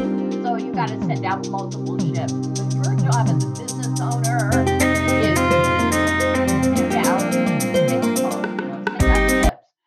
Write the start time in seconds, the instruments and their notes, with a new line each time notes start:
Already playing: ambient pad F4 A#4 G5
0.01 ambient pad C3, synth keys G3 C4 D#4, cabasa
0.06 synth keys G4
0.11 ambient pad C4
0.15 ambient pad D#4, cabasa
0.31 cabasa
0.46 cabasa
0.59 cabasa
0.74 mid tom, cabasa
0.86 ambient pad G4, cabasa
1.02 mid tom, cabasa
1.16 cabasa
1.31 cabasa
1.44 cabasa
1.58 cabasa
1.72 cabasa
1.86 cabasa
1.99 mid tom, cabasa
2.15 cabasa
2.28 cabasa
2.43 cabasa
2.56 cabasa
2.71 cabasa
2.84 cabasa
2.98 mid tom, cabasa
3.12 cabasa
3.26 mid tom, cabasa
3.40 cabasa
3.55 cabasa
3.68 cabasa
3.83 cabasa
3.96 cabasa
4.11 cabasa
4.24 cabasa
4.39 cabasa
4.49 synth keys F2 G#3 C4 D#4, ambient pad F3, nylon-string guitar C4, cello C4, cabasa
4.53 synth keys G4
4.67 nylon-string guitar G4, cabasa
4.80 ambient pad G#3, nylon-string guitar C4, cello D#4, cabasa
4.95 nylon-string guitar D#4, cabasa
5.08 nylon-string guitar C4, cabasa
5.23 nylon-string guitar D#4, mid tom, cabasa
5.36 nylon-string guitar C4, cello F4, cabasa
5.40 ambient pad G5
5.50 nylon-string guitar C5, mid tom, cabasa
5.64 nylon-string guitar C4, cabasa
5.79 nylon-string guitar A#3, cabasa
5.91 nylon-string guitar C4, cello D#4, cabasa
6.07 nylon-string guitar D#4, cabasa
6.20 nylon-string guitar C5, cabasa
6.35 cello C4, nylon-string guitar C4, cabasa
6.47 nylon-string guitar G3, mid tom, cabasa
6.62 nylon-string guitar C4, cabasa
6.74 synth keys G3 A#3 D4, ambient pad G3, cello A#3, nylon-string guitar C4, cabasa
6.78 synth keys F4
6.90 nylon-string guitar G4, ambient pad A#4, cabasa
6.96 ambient pad D4
7.03 nylon-string guitar C4, cabasa
7.18 nylon-string guitar D4, cabasa
7.31 nylon-string guitar C4, ambient pad F4, cabasa
7.46 nylon-string guitar D4, mid tom, cabasa
7.60 nylon-string guitar C4, cabasa
7.74 nylon-string guitar C5, mid tom, cabasa
7.88 nylon-string guitar C4, cabasa
8.02 nylon-string guitar A#3, cabasa
8.16 nylon-string guitar C4, cabasa
8.31 nylon-string guitar D4, cabasa
8.44 cross-stick
8.59 cross-stick
8.87 cross-stick
8.99 sub bass C2, ambient pad C3, synth keys G3 C4 D#4 G4, nylon-string guitar C4, cello D#4, kick, closed hi-hat, cabasa
9.15 nylon-string guitar G4, closed hi-hat, cabasa
9.28 nylon-string guitar C4, cabasa
9.41 sub bass G1, synth keys G3 C4 D#4, nylon-string guitar D#4, cello G4, closed hi-hat, cabasa
9.45 synth keys G4